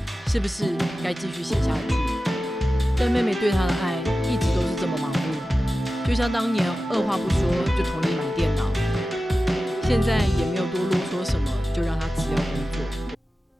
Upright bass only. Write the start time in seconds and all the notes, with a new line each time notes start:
1.52 A1
2.60 C2
2.97 D2
4.05 A1
4.42 A1
5.50 C2
7.30 E1
8.39 G1
8.75 A1
9.83 E1
10.20 E1
11.28 G1
12.01 E1
12.73 G1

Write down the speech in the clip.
是不是该继续写下去？但妹妹对他的爱一直都是这么盲目。就像当年二话不说就同意买电脑，现在也没有多啰嗦什么，就让他辞掉工作。